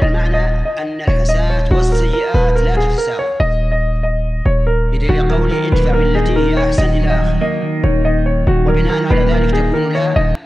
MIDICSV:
0, 0, Header, 1, 4, 480
1, 0, Start_track
1, 0, Key_signature, -6, "minor"
1, 0, Tempo, 422535
1, 22, Time_signature, 4, 2, 24, 8
1, 11761, End_track
2, 0, Start_track
2, 0, Title_t, "Grand piano"
2, 0, Program_c, 0, 0
2, 21, Note_on_c, 0, 75, 91
2, 360, Note_off_c, 0, 75, 0
2, 381, Note_on_c, 0, 75, 88
2, 720, Note_off_c, 0, 75, 0
2, 742, Note_on_c, 0, 75, 79
2, 1193, Note_off_c, 0, 75, 0
2, 1222, Note_on_c, 0, 73, 77
2, 1422, Note_off_c, 0, 73, 0
2, 1462, Note_on_c, 0, 75, 86
2, 1662, Note_off_c, 0, 75, 0
2, 1702, Note_on_c, 0, 73, 70
2, 1902, Note_off_c, 0, 73, 0
2, 1943, Note_on_c, 0, 66, 103
2, 2142, Note_off_c, 0, 66, 0
2, 2182, Note_on_c, 0, 70, 78
2, 2382, Note_off_c, 0, 70, 0
2, 2423, Note_on_c, 0, 70, 82
2, 2622, Note_off_c, 0, 70, 0
2, 2663, Note_on_c, 0, 71, 99
2, 2862, Note_off_c, 0, 71, 0
2, 2902, Note_on_c, 0, 70, 77
2, 3102, Note_off_c, 0, 70, 0
2, 3144, Note_on_c, 0, 68, 88
2, 3343, Note_off_c, 0, 68, 0
2, 3384, Note_on_c, 0, 70, 79
2, 3583, Note_off_c, 0, 70, 0
2, 3622, Note_on_c, 0, 73, 83
2, 3822, Note_off_c, 0, 73, 0
2, 3861, Note_on_c, 0, 75, 120
2, 4200, Note_off_c, 0, 75, 0
2, 4220, Note_on_c, 0, 75, 87
2, 4559, Note_off_c, 0, 75, 0
2, 4582, Note_on_c, 0, 75, 80
2, 5033, Note_off_c, 0, 75, 0
2, 5063, Note_on_c, 0, 73, 79
2, 5262, Note_off_c, 0, 73, 0
2, 5301, Note_on_c, 0, 70, 82
2, 5752, Note_off_c, 0, 70, 0
2, 5781, Note_on_c, 0, 66, 121
2, 5981, Note_off_c, 0, 66, 0
2, 6021, Note_on_c, 0, 70, 85
2, 6221, Note_off_c, 0, 70, 0
2, 6262, Note_on_c, 0, 70, 84
2, 6462, Note_off_c, 0, 70, 0
2, 6502, Note_on_c, 0, 71, 89
2, 6702, Note_off_c, 0, 71, 0
2, 6742, Note_on_c, 0, 70, 86
2, 6942, Note_off_c, 0, 70, 0
2, 6983, Note_on_c, 0, 68, 82
2, 7182, Note_off_c, 0, 68, 0
2, 7223, Note_on_c, 0, 70, 88
2, 7423, Note_off_c, 0, 70, 0
2, 7463, Note_on_c, 0, 73, 89
2, 7662, Note_off_c, 0, 73, 0
2, 7702, Note_on_c, 0, 75, 95
2, 8040, Note_off_c, 0, 75, 0
2, 8064, Note_on_c, 0, 75, 85
2, 8401, Note_off_c, 0, 75, 0
2, 8423, Note_on_c, 0, 75, 82
2, 8874, Note_off_c, 0, 75, 0
2, 8903, Note_on_c, 0, 73, 77
2, 9102, Note_off_c, 0, 73, 0
2, 9143, Note_on_c, 0, 75, 85
2, 9343, Note_off_c, 0, 75, 0
2, 9383, Note_on_c, 0, 73, 70
2, 9582, Note_off_c, 0, 73, 0
2, 9623, Note_on_c, 0, 66, 100
2, 9822, Note_off_c, 0, 66, 0
2, 9863, Note_on_c, 0, 70, 80
2, 10063, Note_off_c, 0, 70, 0
2, 10104, Note_on_c, 0, 70, 83
2, 10303, Note_off_c, 0, 70, 0
2, 10343, Note_on_c, 0, 71, 96
2, 10542, Note_off_c, 0, 71, 0
2, 10583, Note_on_c, 0, 70, 80
2, 10782, Note_off_c, 0, 70, 0
2, 10823, Note_on_c, 0, 68, 85
2, 11022, Note_off_c, 0, 68, 0
2, 11061, Note_on_c, 0, 70, 78
2, 11261, Note_off_c, 0, 70, 0
2, 11302, Note_on_c, 0, 73, 83
2, 11502, Note_off_c, 0, 73, 0
2, 11541, Note_on_c, 0, 75, 116
2, 11761, Note_off_c, 0, 75, 0
2, 11761, End_track
3, 0, Start_track
3, 0, Title_t, "Clean electric guitar"
3, 0, Program_c, 1, 27
3, 5787, Note_on_c, 1, 51, 94
3, 6016, Note_on_c, 1, 54, 82
3, 6245, Note_off_c, 1, 51, 0
3, 6258, Note_on_c, 1, 51, 79
3, 6496, Note_on_c, 1, 58, 90
3, 6729, Note_off_c, 1, 51, 0
3, 6743, Note_on_c, 1, 51, 80
3, 6984, Note_on_c, 1, 63, 83
3, 7211, Note_off_c, 1, 51, 0
3, 7219, Note_off_c, 1, 54, 0
3, 7225, Note_on_c, 1, 51, 87
3, 7687, Note_off_c, 1, 51, 0
3, 7698, Note_off_c, 1, 58, 0
3, 7700, Note_on_c, 1, 51, 97
3, 7946, Note_on_c, 1, 54, 82
3, 8161, Note_off_c, 1, 51, 0
3, 8175, Note_on_c, 1, 51, 74
3, 8183, Note_off_c, 1, 63, 0
3, 8420, Note_on_c, 1, 58, 94
3, 8644, Note_off_c, 1, 51, 0
3, 8658, Note_on_c, 1, 51, 76
3, 8901, Note_on_c, 1, 63, 84
3, 9124, Note_off_c, 1, 51, 0
3, 9138, Note_on_c, 1, 51, 96
3, 9144, Note_off_c, 1, 54, 0
3, 9611, Note_off_c, 1, 51, 0
3, 9620, Note_off_c, 1, 58, 0
3, 9621, Note_off_c, 1, 63, 0
3, 9625, Note_on_c, 1, 51, 92
3, 9861, Note_on_c, 1, 54, 82
3, 10089, Note_off_c, 1, 51, 0
3, 10102, Note_on_c, 1, 51, 73
3, 10349, Note_on_c, 1, 58, 102
3, 10559, Note_off_c, 1, 51, 0
3, 10573, Note_on_c, 1, 51, 79
3, 10825, Note_on_c, 1, 63, 83
3, 11051, Note_off_c, 1, 51, 0
3, 11061, Note_off_c, 1, 54, 0
3, 11065, Note_on_c, 1, 51, 94
3, 11527, Note_off_c, 1, 51, 0
3, 11540, Note_on_c, 1, 51, 95
3, 11545, Note_off_c, 1, 58, 0
3, 11761, Note_off_c, 1, 51, 0
3, 11761, Note_off_c, 1, 63, 0
3, 11761, End_track
4, 0, Start_track
4, 0, Title_t, "808-style bass"
4, 0, Program_c, 2, 38
4, 21, Note_on_c, 2, 27, 112
4, 713, Note_off_c, 2, 27, 0
4, 1222, Note_on_c, 2, 27, 111
4, 1913, Note_off_c, 2, 27, 0
4, 1941, Note_on_c, 2, 27, 118
4, 2402, Note_off_c, 2, 27, 0
4, 2661, Note_on_c, 2, 27, 105
4, 3352, Note_off_c, 2, 27, 0
4, 3862, Note_on_c, 2, 27, 114
4, 5016, Note_off_c, 2, 27, 0
4, 5062, Note_on_c, 2, 27, 105
4, 5753, Note_off_c, 2, 27, 0
4, 5781, Note_on_c, 2, 27, 111
4, 6242, Note_off_c, 2, 27, 0
4, 6501, Note_on_c, 2, 27, 104
4, 7656, Note_off_c, 2, 27, 0
4, 7702, Note_on_c, 2, 27, 112
4, 8393, Note_off_c, 2, 27, 0
4, 8903, Note_on_c, 2, 27, 104
4, 9593, Note_off_c, 2, 27, 0
4, 9622, Note_on_c, 2, 27, 113
4, 10083, Note_off_c, 2, 27, 0
4, 10343, Note_on_c, 2, 27, 106
4, 11033, Note_off_c, 2, 27, 0
4, 11542, Note_on_c, 2, 27, 112
4, 11761, Note_off_c, 2, 27, 0
4, 11761, End_track
0, 0, End_of_file